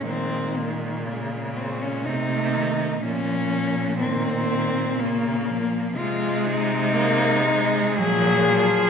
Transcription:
<<
  \new Staff \with { instrumentName = "Cello" } { \time 3/4 \key bes \minor \tempo 4 = 61 c'8 bes4 c'16 des'16 ees'4 | des'4 c'4 bes4 | f'8 ees'4. aes'4 | }
  \new Staff \with { instrumentName = "Cello" } { \clef bass \time 3/4 \key bes \minor aes2 a4 | bes2. | aes4 aes4 ges8 f8 | }
  \new Staff \with { instrumentName = "Cello" } { \clef bass \time 3/4 \key bes \minor ees4 des4 c8 ees8 | f4 ees4 des8 f8 | aes4 bes8 aes8 f8 ges8 | }
  \new Staff \with { instrumentName = "Cello" } { \clef bass \time 3/4 \key bes \minor bes,2 c4 | bes,2. | c2 bes,4 | }
>>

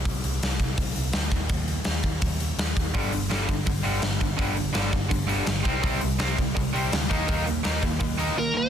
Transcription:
<<
  \new Staff \with { instrumentName = "Lead electric guitar" } { \time 4/4 \key g \minor \tempo 4 = 166 r1 | r1 | r1 | r1 |
r1 | r2. bes'8 c''8 | }
  \new Staff \with { instrumentName = "Distorted electric guitar" } { \clef bass \time 4/4 \key g \minor r1 | r1 | <g, d g>8 <g, d>8 <g, d g>8 <g, d>8 <g, d>8 <g, d g>8 <g, d>8 <g, d>8 | <g, d g>8 <g, d>8 <g, d g>8 <g, d>8 <g, d>8 <g, d g>8 <g, d>8 <c g c'>8 |
<c g c'>8 <c g>8 <c g c'>8 <c g>8 <c g>8 <c g c'>8 <c g>8 <ees bes ees'>8 | <ees bes ees'>8 <ees bes>8 <ees bes ees'>8 <ees bes>8 <ees bes>8 <ees bes ees'>8 <ees bes>8 <ees bes>8 | }
  \new Staff \with { instrumentName = "Overdriven electric guitar" } { \clef bass \time 4/4 \key g \minor r1 | r1 | <g, d g>8 <g, d>8 <g, d g>8 <g, d>8 <g, d>8 <g, d g>8 <g, d>8 <g, d>8 | <g, d g>8 <g, d>8 <g, d g>8 <g, d>8 <g, d>8 <g, d g>8 <g, d>8 <c g c'>8 |
<c g c'>8 <c g>8 <c g c'>8 <c g>8 <c g>8 <c g c'>8 <c g>8 <ees bes ees'>8 | <ees bes ees'>8 <ees bes>8 <ees bes ees'>8 <ees bes>8 <ees bes>8 <ees bes ees'>8 <ees bes>8 <ees bes>8 | }
  \new Staff \with { instrumentName = "Picked electric bass" } { \clef bass \time 4/4 \key g \minor c,8 c,8 c,8 c,8 c,8 c,8 d,8 ees,8 | ees,4 ees,8 ees,8 ees,4 ees,8 ees,8 | g,,8 g,,8 g,,8 g,,8 g,,8 g,,8 g,,8 g,,8 | g,,4 g,,8 g,,8 g,,4 g,,8 c,8 |
c,8 c,8 c,8 c,8 c,8 c,8 d,8 ees,8 | ees,4 ees,8 ees,8 ees,4 r4 | }
  \new DrumStaff \with { instrumentName = "Drums" } \drummode { \time 4/4 <hho bd>8 hho8 <hho sn>8 <hho bd>8 <hho bd>8 hho8 <hho sn>8 <hho bd>8 | <hho bd>8 hho8 <hho sn>8 <hho bd>8 <hho bd>8 hho8 <hho sn>8 <hho bd>8 | <hho bd>8 hho8 <hho sn>8 <hho bd>8 <hho bd>8 hho8 <hho sn>8 <hho bd>8 | <hho bd>8 hho8 <hho sn>8 <hho bd>8 <hho bd>8 hho8 <hho sn>8 <hho bd>8 |
<hho bd>8 hho8 <hho sn>8 <hho bd>8 <hho bd>8 hho8 <hho sn>8 <hho bd>8 | <hho bd>8 hho8 <hho sn>8 <hho bd>8 <hho bd>8 hho8 r4 | }
>>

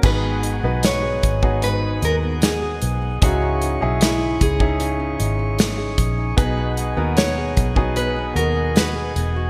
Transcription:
<<
  \new Staff \with { instrumentName = "Tonewheel organ" } { \time 4/4 \key gis \minor \tempo 4 = 76 << { <fis'' gis''>1 | <cis'' cis'''>1 | <fis'' gis''>1 | } \\ { <gis' dis''>1~ | <gis' dis''>1~ | <gis' dis''>1 | } >> }
  \new Staff \with { instrumentName = "Nylon-string guitar" } { \time 4/4 \key gis \minor b'4 cis''4 b'8 ais'8 gis'4 | fis'4 e'8 gis'4. r4 | b'4 cis''4 b'8 ais'8 b'4 | }
  \new Staff \with { instrumentName = "Grand piano" } { \time 4/4 \key gis \minor <b dis' fis' gis'>8. <b dis' fis' b'>4 <b dis' fis' gis'>2 r16 | <cis' dis' e' gis'>8. <cis' e' gis' dis''>4 <cis' dis' e' gis'>2 r16 | <b dis' fis' gis'>8. <b dis' fis' ais'>4 <b dis' fis' gis'>2 r16 | }
  \new Staff \with { instrumentName = "Grand piano" } { \clef bass \time 4/4 \key gis \minor <gis, dis>4. r2 r8 | gis,4. r2 r8 | b,4. r2 r8 | }
  \new Staff \with { instrumentName = "Nylon-string guitar" } { \time 4/4 \key gis \minor gis,16 b16 dis'16 b16 dis'16 gis'16 b16 dis'16 gis,16 b16 dis'16 b16 dis'16 gis'16 b16 dis'16 | cis16 cis'16 dis'16 cis'8 gis'16 cis'8 cis16 cis'16 dis'16 cis'16 dis'16 gis'16 cis'16 dis'16 | b,16 b16 fis'16 b16 fis'16 gis'16 b16 fis'16 b,16 b16 fis'16 b16 fis'16 gis'16 b16 fis'16 | }
  \new Staff \with { instrumentName = "Fingered electric bass" } { \clef bass \time 4/4 \key gis \minor gis,,8. b,,8. gis,,4 dis,4 b,,8 | cis,8. b,,8. cis,4 gis,,4 ais,,8 | b,,8. dis,8. b,,4 dis,4 e,,8 | }
  \new DrumStaff \with { instrumentName = "Drums" } \drummode { \time 4/4 <cymc bd>8 hh8 <hh sn>8 <hh bd>16 bd16 hh8 hh8 <hh sn>8 hh8 | <hh bd>8 hh8 <hh sn>8 <hh bd>16 bd16 hh8 hh8 <hh sn>8 <hh bd>8 | <hh bd>8 hh8 <hh sn>8 <hh bd>16 bd16 hh8 hh8 <hh sn>8 hh8 | }
>>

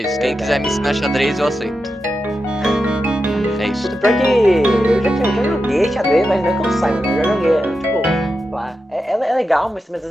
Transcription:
<<
  \new Staff \with { instrumentName = "Xylophone" } { \time 5/4 \key cis \dorian \tempo 4 = 150 fis''8 r4 b''8 r8 fis''8 r2 | gis''8 r4 cis'''8 r8 gis''8 r2 | gis''8 ais''8 r8 cis'''8 r8 gis''8 b''8 r4. | fis''8 ais''8 r8 dis'''8 r8 fis''8 cis'''8 r4. |
fis''8 r1 r8 | }
  \new Staff \with { instrumentName = "Clean electric guitar" } { \time 5/4 \key cis \dorian dis''8 r8 e''8 r8 ais'8 r4 gis'8 r8 cis''8 | dis''8 r8 fis''8 r8 ais'8 r4 gis'8 r8 cis''8 | dis''8 r8 fis''8 r8 ais'8 b'8 r8 gis'8 r8 cis''8 | fis''8 r8 ais''8 r8 cis''8 dis''8 r8 ais'8 r8 e''8 |
b'8 r1 r8 | }
  \new Staff \with { instrumentName = "Marimba" } { \time 5/4 \key cis \dorian ais'8 fis'8 r8 fis'8 gis'8 cis'8 fis'8 ais'8 r4 | b'8 gis'8 r8 gis'8 ais'8 cis'8 gis'8 b'8 r4 | b'8 gis'8 b'8 gis'8 ais'8 cis'8 gis'8 b'8 gis'8 b'8 | cis''8 fis'8 cis''8 fis'8 ais'8 cis'8 fis'8 cis''8 fis'8 cis''8 |
e'8 r1 r8 | }
  \new Staff \with { instrumentName = "Soprano saxophone" } { \time 5/4 \key cis \dorian e'8 e'8 e'8 e'8 e'8 e'8 e'8 e'8 e'8 r8 | dis'8 dis'8 dis'8 dis'8 dis'8 dis'8 dis'8 dis'8 dis'8 r8 | fis'8 fis'8 fis'8 fis'8 fis'8 fis'8 fis'8 fis'8 fis'8 r8 | e'8 e'8 e'8 e'8 e'8 e'8 e'8 e'8 e'8 r8 |
r1 r4 | }
  \new Staff \with { instrumentName = "Grand piano" } { \time 5/4 \key cis \dorian r4. gis8 r4 fis8 r8 ais8 r8 | r4. ais8 r4 gis8 r8 b8 r8 | b8 r4 ais8 r4 gis8 r8 b8 r8 | cis'8 r4 ais8 r4 fis8 r8 cis'8 r8 |
e8 r1 r8 | }
  \new Staff \with { instrumentName = "Cello" } { \clef bass \time 5/4 \key cis \dorian cis,1~ cis,4 | cis,1~ cis,4 | cis,1~ cis,4 | cis,1~ cis,4 |
cis,8 r1 r8 | }
>>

